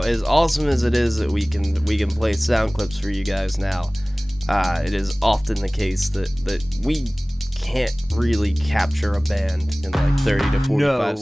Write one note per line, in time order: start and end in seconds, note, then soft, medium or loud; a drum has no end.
0.00 0.69 F1 medium
0.00 closed hi-hat medium
0.00 tambourine medium
0.14 closed hi-hat soft
0.14 tambourine soft
0.25 closed hi-hat soft
0.25 tambourine soft
0.37 closed hi-hat soft
0.37 tambourine soft
0.49 closed hi-hat medium
0.49 tambourine medium
0.60 closed hi-hat soft
0.60 tambourine soft
0.71 2.54 D2 medium
0.71 closed hi-hat soft
0.71 tambourine soft
0.83 closed hi-hat soft
0.83 tambourine soft
0.95 closed hi-hat medium
0.95 tambourine medium
1.06 closed hi-hat soft
1.06 tambourine soft
1.18 closed hi-hat soft
1.18 tambourine soft
1.29 closed hi-hat soft
1.29 tambourine soft
1.41 closed hi-hat medium
1.41 tambourine medium
1.52 closed hi-hat soft
1.52 tambourine soft
1.64 closed hi-hat soft
1.64 tambourine soft
1.75 closed hi-hat soft
1.75 tambourine soft
1.87 closed hi-hat medium
1.87 tambourine medium
1.99 closed hi-hat soft
1.99 tambourine soft
2.10 closed hi-hat soft
2.10 tambourine soft
2.22 closed hi-hat soft
2.22 tambourine soft
2.33 closed hi-hat medium
2.33 tambourine medium
2.45 closed hi-hat soft
2.45 tambourine soft
2.56 4.39 G1 medium
2.56 closed hi-hat soft
2.56 tambourine soft
2.68 closed hi-hat soft
2.68 tambourine soft
2.79 closed hi-hat medium
2.79 tambourine medium
2.91 closed hi-hat soft
2.91 tambourine soft
3.02 closed hi-hat soft
3.02 tambourine soft
3.14 closed hi-hat soft
3.14 tambourine soft
3.25 closed hi-hat medium
3.25 tambourine medium
3.37 closed hi-hat soft
3.37 tambourine soft
3.49 closed hi-hat soft
3.49 tambourine soft
3.60 closed hi-hat soft
3.60 tambourine soft
3.72 closed hi-hat medium
3.72 tambourine medium
3.83 closed hi-hat soft
3.83 tambourine soft
3.95 closed hi-hat soft
3.95 tambourine soft
4.06 closed hi-hat soft
4.06 tambourine soft
4.18 closed hi-hat medium
4.18 tambourine medium
4.29 closed hi-hat soft
4.29 tambourine soft
4.41 6.23 G1 medium
4.41 closed hi-hat soft
4.41 tambourine soft
4.52 closed hi-hat soft
4.52 tambourine soft
4.64 closed hi-hat medium
4.64 tambourine medium
4.76 closed hi-hat soft
4.76 tambourine soft
4.87 closed hi-hat soft
4.87 tambourine soft
4.99 closed hi-hat soft
4.99 tambourine soft
5.10 closed hi-hat medium
5.10 tambourine medium
5.22 closed hi-hat soft
5.22 tambourine soft
5.33 closed hi-hat soft
5.33 tambourine soft
5.45 closed hi-hat soft
5.45 tambourine soft
5.56 closed hi-hat medium
5.56 tambourine medium
5.68 closed hi-hat soft
5.68 tambourine soft
5.79 closed hi-hat soft
5.79 tambourine soft
5.91 closed hi-hat soft
5.91 tambourine soft
6.02 closed hi-hat medium
6.02 tambourine medium
6.14 closed hi-hat soft
6.14 tambourine soft
6.25 8.08 F1 medium
6.25 closed hi-hat soft
6.25 tambourine soft
6.37 closed hi-hat soft
6.37 tambourine soft
6.49 closed hi-hat medium
6.49 tambourine medium
6.60 closed hi-hat soft
6.60 tambourine soft
6.72 closed hi-hat soft
6.72 tambourine soft
6.83 closed hi-hat soft
6.83 tambourine soft
6.95 closed hi-hat medium
6.95 tambourine medium
7.06 closed hi-hat soft
7.06 tambourine soft
7.18 closed hi-hat soft
7.18 tambourine soft
7.29 closed hi-hat soft
7.29 tambourine soft
7.41 closed hi-hat medium
7.41 tambourine medium
7.52 closed hi-hat medium
7.52 tambourine soft
7.64 closed hi-hat soft
7.64 tambourine soft
7.75 closed hi-hat soft
7.75 tambourine soft
7.87 closed hi-hat medium
7.87 tambourine medium
7.99 closed hi-hat soft
7.99 tambourine soft
8.10 9.92 D2 medium
8.10 closed hi-hat soft
8.10 tambourine soft
8.22 closed hi-hat soft
8.22 tambourine soft
8.33 closed hi-hat medium
8.33 tambourine medium
8.45 closed hi-hat soft
8.45 tambourine soft
8.56 closed hi-hat soft
8.56 tambourine soft
8.68 closed hi-hat soft
8.68 tambourine soft
8.79 closed hi-hat medium
8.79 tambourine medium
8.91 closed hi-hat soft
8.91 tambourine soft
9.03 closed hi-hat soft
9.03 tambourine soft
9.14 closed hi-hat soft
9.14 tambourine soft
9.26 closed hi-hat medium
9.26 tambourine medium
9.37 closed hi-hat medium
9.37 tambourine soft
9.49 closed hi-hat medium
9.49 tambourine soft
9.60 closed hi-hat soft
9.60 tambourine soft
9.72 closed hi-hat medium
9.72 tambourine medium
9.83 closed hi-hat soft
9.83 tambourine soft
9.95 10.67 G1 medium
9.95 kick loud
9.95 clap soft
9.95 closed hi-hat medium
10.06 closed hi-hat soft
10.18 open hi-hat loud
10.29 closed hi-hat soft
10.41 kick loud
10.41 clap soft
10.41 closed hi-hat soft
10.53 closed hi-hat soft